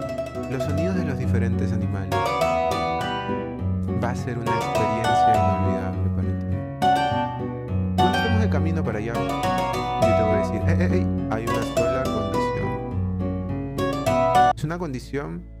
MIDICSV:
0, 0, Header, 1, 4, 480
1, 0, Start_track
1, 0, Tempo, 587084
1, 46, Time_signature, 2, 2, 24, 8
1, 7245, Tempo, 578592
1, 11935, End_track
2, 0, Start_track
2, 0, Title_t, "Bouzouki"
2, 0, Program_c, 0, 25
2, 13, Note_on_c, 0, 76, 45
2, 62, Note_off_c, 0, 76, 0
2, 72, Note_on_c, 0, 76, 56
2, 137, Note_off_c, 0, 76, 0
2, 147, Note_on_c, 0, 76, 50
2, 205, Note_off_c, 0, 76, 0
2, 215, Note_on_c, 0, 76, 55
2, 274, Note_off_c, 0, 76, 0
2, 284, Note_on_c, 0, 76, 44
2, 343, Note_off_c, 0, 76, 0
2, 353, Note_on_c, 0, 76, 53
2, 414, Note_off_c, 0, 76, 0
2, 424, Note_on_c, 0, 76, 43
2, 480, Note_off_c, 0, 76, 0
2, 490, Note_on_c, 0, 76, 56
2, 556, Note_off_c, 0, 76, 0
2, 566, Note_on_c, 0, 76, 51
2, 624, Note_off_c, 0, 76, 0
2, 634, Note_on_c, 0, 76, 63
2, 703, Note_off_c, 0, 76, 0
2, 1731, Note_on_c, 0, 73, 83
2, 1841, Note_off_c, 0, 73, 0
2, 1845, Note_on_c, 0, 74, 84
2, 1960, Note_off_c, 0, 74, 0
2, 1972, Note_on_c, 0, 76, 103
2, 2215, Note_off_c, 0, 76, 0
2, 2218, Note_on_c, 0, 74, 91
2, 2460, Note_on_c, 0, 71, 72
2, 2463, Note_off_c, 0, 74, 0
2, 2792, Note_off_c, 0, 71, 0
2, 3650, Note_on_c, 0, 73, 74
2, 3763, Note_off_c, 0, 73, 0
2, 3766, Note_on_c, 0, 74, 72
2, 3880, Note_off_c, 0, 74, 0
2, 3883, Note_on_c, 0, 76, 97
2, 4111, Note_off_c, 0, 76, 0
2, 4121, Note_on_c, 0, 78, 87
2, 4364, Note_off_c, 0, 78, 0
2, 4367, Note_on_c, 0, 76, 81
2, 4705, Note_off_c, 0, 76, 0
2, 5576, Note_on_c, 0, 78, 84
2, 5686, Note_off_c, 0, 78, 0
2, 5693, Note_on_c, 0, 79, 82
2, 5915, Note_off_c, 0, 79, 0
2, 6527, Note_on_c, 0, 78, 85
2, 6650, Note_off_c, 0, 78, 0
2, 6653, Note_on_c, 0, 79, 89
2, 6873, Note_off_c, 0, 79, 0
2, 7484, Note_on_c, 0, 73, 74
2, 7600, Note_off_c, 0, 73, 0
2, 7603, Note_on_c, 0, 74, 75
2, 7715, Note_off_c, 0, 74, 0
2, 7719, Note_on_c, 0, 73, 90
2, 7831, Note_off_c, 0, 73, 0
2, 7841, Note_on_c, 0, 73, 79
2, 7956, Note_off_c, 0, 73, 0
2, 7973, Note_on_c, 0, 74, 89
2, 8195, Note_off_c, 0, 74, 0
2, 8207, Note_on_c, 0, 76, 90
2, 8544, Note_off_c, 0, 76, 0
2, 9411, Note_on_c, 0, 73, 90
2, 9434, Note_on_c, 0, 71, 69
2, 9442, Note_off_c, 0, 73, 0
2, 9468, Note_off_c, 0, 71, 0
2, 9470, Note_on_c, 0, 73, 80
2, 9529, Note_off_c, 0, 73, 0
2, 9533, Note_on_c, 0, 74, 79
2, 9652, Note_off_c, 0, 74, 0
2, 9656, Note_on_c, 0, 76, 105
2, 9889, Note_off_c, 0, 76, 0
2, 9892, Note_on_c, 0, 74, 88
2, 10130, Note_on_c, 0, 71, 73
2, 10139, Note_off_c, 0, 74, 0
2, 10464, Note_off_c, 0, 71, 0
2, 11329, Note_on_c, 0, 73, 76
2, 11439, Note_off_c, 0, 73, 0
2, 11448, Note_on_c, 0, 74, 74
2, 11558, Note_off_c, 0, 74, 0
2, 11561, Note_on_c, 0, 76, 102
2, 11784, Note_off_c, 0, 76, 0
2, 11796, Note_on_c, 0, 78, 97
2, 11935, Note_off_c, 0, 78, 0
2, 11935, End_track
3, 0, Start_track
3, 0, Title_t, "Nylon-string guitar"
3, 0, Program_c, 1, 24
3, 38, Note_on_c, 1, 47, 66
3, 282, Note_on_c, 1, 59, 45
3, 286, Note_on_c, 1, 63, 42
3, 288, Note_on_c, 1, 66, 49
3, 509, Note_off_c, 1, 47, 0
3, 523, Note_on_c, 1, 42, 62
3, 669, Note_off_c, 1, 59, 0
3, 671, Note_off_c, 1, 63, 0
3, 673, Note_off_c, 1, 66, 0
3, 760, Note_on_c, 1, 59, 43
3, 763, Note_on_c, 1, 63, 39
3, 768, Note_on_c, 1, 66, 52
3, 956, Note_off_c, 1, 59, 0
3, 957, Note_off_c, 1, 63, 0
3, 961, Note_off_c, 1, 66, 0
3, 992, Note_off_c, 1, 42, 0
3, 1001, Note_on_c, 1, 42, 70
3, 1242, Note_on_c, 1, 58, 49
3, 1245, Note_on_c, 1, 61, 43
3, 1248, Note_on_c, 1, 66, 49
3, 1472, Note_off_c, 1, 42, 0
3, 1483, Note_on_c, 1, 49, 61
3, 1630, Note_off_c, 1, 58, 0
3, 1632, Note_off_c, 1, 61, 0
3, 1633, Note_off_c, 1, 66, 0
3, 1723, Note_on_c, 1, 58, 46
3, 1726, Note_on_c, 1, 61, 47
3, 1729, Note_on_c, 1, 66, 56
3, 1919, Note_off_c, 1, 58, 0
3, 1919, Note_off_c, 1, 61, 0
3, 1922, Note_off_c, 1, 66, 0
3, 1953, Note_off_c, 1, 49, 0
3, 1963, Note_on_c, 1, 40, 66
3, 2206, Note_on_c, 1, 59, 46
3, 2211, Note_on_c, 1, 64, 42
3, 2212, Note_on_c, 1, 67, 53
3, 2434, Note_off_c, 1, 40, 0
3, 2448, Note_on_c, 1, 47, 60
3, 2593, Note_off_c, 1, 59, 0
3, 2595, Note_off_c, 1, 64, 0
3, 2597, Note_off_c, 1, 67, 0
3, 2683, Note_on_c, 1, 59, 50
3, 2688, Note_on_c, 1, 64, 45
3, 2691, Note_on_c, 1, 67, 53
3, 2879, Note_off_c, 1, 59, 0
3, 2881, Note_off_c, 1, 64, 0
3, 2884, Note_off_c, 1, 67, 0
3, 2916, Note_off_c, 1, 47, 0
3, 2933, Note_on_c, 1, 42, 67
3, 3167, Note_on_c, 1, 58, 47
3, 3171, Note_on_c, 1, 61, 42
3, 3172, Note_on_c, 1, 66, 51
3, 3399, Note_off_c, 1, 42, 0
3, 3415, Note_on_c, 1, 49, 62
3, 3554, Note_off_c, 1, 58, 0
3, 3556, Note_off_c, 1, 61, 0
3, 3557, Note_off_c, 1, 66, 0
3, 3642, Note_on_c, 1, 58, 48
3, 3646, Note_on_c, 1, 61, 46
3, 3649, Note_on_c, 1, 66, 53
3, 3839, Note_off_c, 1, 58, 0
3, 3842, Note_off_c, 1, 61, 0
3, 3842, Note_off_c, 1, 66, 0
3, 3880, Note_off_c, 1, 49, 0
3, 3894, Note_on_c, 1, 47, 63
3, 4129, Note_on_c, 1, 59, 47
3, 4131, Note_on_c, 1, 63, 42
3, 4136, Note_on_c, 1, 66, 53
3, 4359, Note_off_c, 1, 47, 0
3, 4371, Note_on_c, 1, 42, 65
3, 4515, Note_off_c, 1, 59, 0
3, 4515, Note_off_c, 1, 63, 0
3, 4519, Note_off_c, 1, 66, 0
3, 4605, Note_on_c, 1, 59, 47
3, 4609, Note_on_c, 1, 63, 41
3, 4612, Note_on_c, 1, 66, 53
3, 4801, Note_off_c, 1, 59, 0
3, 4803, Note_off_c, 1, 66, 0
3, 4804, Note_off_c, 1, 63, 0
3, 4838, Note_off_c, 1, 42, 0
3, 4848, Note_on_c, 1, 42, 66
3, 5085, Note_on_c, 1, 58, 44
3, 5089, Note_on_c, 1, 61, 45
3, 5093, Note_on_c, 1, 66, 54
3, 5315, Note_off_c, 1, 42, 0
3, 5328, Note_on_c, 1, 49, 63
3, 5471, Note_off_c, 1, 58, 0
3, 5474, Note_off_c, 1, 66, 0
3, 5475, Note_off_c, 1, 61, 0
3, 5569, Note_on_c, 1, 58, 48
3, 5573, Note_on_c, 1, 61, 43
3, 5576, Note_on_c, 1, 66, 49
3, 5761, Note_off_c, 1, 58, 0
3, 5764, Note_off_c, 1, 61, 0
3, 5765, Note_off_c, 1, 66, 0
3, 5795, Note_off_c, 1, 49, 0
3, 5808, Note_on_c, 1, 47, 67
3, 6042, Note_on_c, 1, 59, 49
3, 6047, Note_on_c, 1, 62, 41
3, 6047, Note_on_c, 1, 66, 52
3, 6273, Note_off_c, 1, 47, 0
3, 6279, Note_on_c, 1, 42, 68
3, 6428, Note_off_c, 1, 59, 0
3, 6429, Note_off_c, 1, 62, 0
3, 6431, Note_off_c, 1, 66, 0
3, 6520, Note_on_c, 1, 59, 47
3, 6525, Note_on_c, 1, 62, 46
3, 6529, Note_on_c, 1, 66, 57
3, 6715, Note_off_c, 1, 59, 0
3, 6716, Note_off_c, 1, 62, 0
3, 6720, Note_off_c, 1, 66, 0
3, 6747, Note_off_c, 1, 42, 0
3, 6757, Note_on_c, 1, 42, 70
3, 6994, Note_on_c, 1, 58, 50
3, 6998, Note_on_c, 1, 61, 45
3, 7000, Note_on_c, 1, 66, 57
3, 7224, Note_off_c, 1, 42, 0
3, 7233, Note_on_c, 1, 49, 62
3, 7382, Note_off_c, 1, 58, 0
3, 7383, Note_off_c, 1, 61, 0
3, 7386, Note_off_c, 1, 66, 0
3, 7473, Note_on_c, 1, 58, 47
3, 7476, Note_on_c, 1, 61, 42
3, 7481, Note_on_c, 1, 66, 58
3, 7671, Note_off_c, 1, 58, 0
3, 7673, Note_off_c, 1, 61, 0
3, 7675, Note_off_c, 1, 66, 0
3, 7707, Note_off_c, 1, 49, 0
3, 7721, Note_on_c, 1, 47, 70
3, 7959, Note_on_c, 1, 59, 45
3, 7966, Note_on_c, 1, 66, 50
3, 7967, Note_on_c, 1, 63, 45
3, 8192, Note_off_c, 1, 47, 0
3, 8202, Note_on_c, 1, 42, 62
3, 8349, Note_off_c, 1, 59, 0
3, 8351, Note_off_c, 1, 63, 0
3, 8352, Note_off_c, 1, 66, 0
3, 8440, Note_on_c, 1, 59, 48
3, 8445, Note_on_c, 1, 63, 45
3, 8446, Note_on_c, 1, 66, 52
3, 8637, Note_off_c, 1, 59, 0
3, 8639, Note_off_c, 1, 63, 0
3, 8640, Note_off_c, 1, 66, 0
3, 8672, Note_off_c, 1, 42, 0
3, 8694, Note_on_c, 1, 42, 72
3, 8926, Note_on_c, 1, 58, 46
3, 8930, Note_on_c, 1, 61, 46
3, 8935, Note_on_c, 1, 66, 50
3, 9159, Note_off_c, 1, 42, 0
3, 9167, Note_on_c, 1, 49, 62
3, 9312, Note_off_c, 1, 58, 0
3, 9315, Note_off_c, 1, 61, 0
3, 9318, Note_off_c, 1, 66, 0
3, 9405, Note_on_c, 1, 58, 50
3, 9412, Note_on_c, 1, 61, 44
3, 9415, Note_on_c, 1, 66, 54
3, 9600, Note_off_c, 1, 58, 0
3, 9604, Note_off_c, 1, 61, 0
3, 9606, Note_off_c, 1, 66, 0
3, 9635, Note_off_c, 1, 49, 0
3, 9645, Note_on_c, 1, 40, 71
3, 9881, Note_on_c, 1, 59, 45
3, 9887, Note_on_c, 1, 64, 42
3, 9889, Note_on_c, 1, 67, 52
3, 10113, Note_off_c, 1, 40, 0
3, 10125, Note_on_c, 1, 47, 70
3, 10268, Note_off_c, 1, 59, 0
3, 10272, Note_off_c, 1, 64, 0
3, 10273, Note_off_c, 1, 67, 0
3, 10356, Note_on_c, 1, 59, 46
3, 10361, Note_on_c, 1, 64, 44
3, 10365, Note_on_c, 1, 67, 52
3, 10553, Note_off_c, 1, 59, 0
3, 10557, Note_off_c, 1, 64, 0
3, 10558, Note_off_c, 1, 67, 0
3, 10592, Note_off_c, 1, 47, 0
3, 10604, Note_on_c, 1, 42, 68
3, 10839, Note_on_c, 1, 58, 49
3, 10845, Note_on_c, 1, 61, 42
3, 10849, Note_on_c, 1, 66, 57
3, 11070, Note_off_c, 1, 42, 0
3, 11085, Note_on_c, 1, 49, 63
3, 11225, Note_off_c, 1, 58, 0
3, 11228, Note_off_c, 1, 61, 0
3, 11231, Note_off_c, 1, 66, 0
3, 11316, Note_on_c, 1, 58, 51
3, 11321, Note_on_c, 1, 61, 43
3, 11324, Note_on_c, 1, 66, 53
3, 11511, Note_off_c, 1, 58, 0
3, 11514, Note_off_c, 1, 61, 0
3, 11515, Note_off_c, 1, 66, 0
3, 11549, Note_off_c, 1, 49, 0
3, 11561, Note_on_c, 1, 47, 69
3, 11792, Note_on_c, 1, 59, 48
3, 11796, Note_on_c, 1, 63, 44
3, 11800, Note_on_c, 1, 66, 53
3, 11935, Note_off_c, 1, 47, 0
3, 11935, Note_off_c, 1, 59, 0
3, 11935, Note_off_c, 1, 63, 0
3, 11935, Note_off_c, 1, 66, 0
3, 11935, End_track
4, 0, Start_track
4, 0, Title_t, "Bouzouki"
4, 0, Program_c, 2, 25
4, 1731, Note_on_c, 2, 58, 76
4, 1843, Note_off_c, 2, 58, 0
4, 1855, Note_on_c, 2, 59, 73
4, 1965, Note_off_c, 2, 59, 0
4, 1977, Note_on_c, 2, 59, 88
4, 2198, Note_off_c, 2, 59, 0
4, 2225, Note_on_c, 2, 59, 74
4, 2442, Note_off_c, 2, 59, 0
4, 2458, Note_on_c, 2, 55, 58
4, 2791, Note_off_c, 2, 55, 0
4, 3656, Note_on_c, 2, 58, 64
4, 3766, Note_off_c, 2, 58, 0
4, 3776, Note_on_c, 2, 59, 64
4, 3876, Note_off_c, 2, 59, 0
4, 3885, Note_on_c, 2, 59, 82
4, 4113, Note_off_c, 2, 59, 0
4, 4124, Note_on_c, 2, 62, 74
4, 4352, Note_off_c, 2, 62, 0
4, 4371, Note_on_c, 2, 59, 63
4, 4707, Note_off_c, 2, 59, 0
4, 5575, Note_on_c, 2, 62, 73
4, 5676, Note_off_c, 2, 62, 0
4, 5686, Note_on_c, 2, 62, 76
4, 5911, Note_off_c, 2, 62, 0
4, 6535, Note_on_c, 2, 62, 72
4, 6643, Note_off_c, 2, 62, 0
4, 6649, Note_on_c, 2, 61, 75
4, 6870, Note_off_c, 2, 61, 0
4, 7481, Note_on_c, 2, 58, 64
4, 7595, Note_off_c, 2, 58, 0
4, 7602, Note_on_c, 2, 59, 61
4, 7716, Note_off_c, 2, 59, 0
4, 7718, Note_on_c, 2, 54, 72
4, 7834, Note_off_c, 2, 54, 0
4, 7843, Note_on_c, 2, 58, 68
4, 7957, Note_off_c, 2, 58, 0
4, 7968, Note_on_c, 2, 59, 69
4, 8192, Note_off_c, 2, 59, 0
4, 8210, Note_on_c, 2, 59, 76
4, 8546, Note_off_c, 2, 59, 0
4, 11570, Note_on_c, 2, 59, 79
4, 11789, Note_off_c, 2, 59, 0
4, 11798, Note_on_c, 2, 62, 83
4, 11935, Note_off_c, 2, 62, 0
4, 11935, End_track
0, 0, End_of_file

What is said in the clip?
los sonidos de los diferentes animales. Va a ser una experiencia inolvidable para ti. Y cuando estemos de camino para allá, yo te voy a decir, ¡eh, eh, eh! Hay una sola condición. Es una condición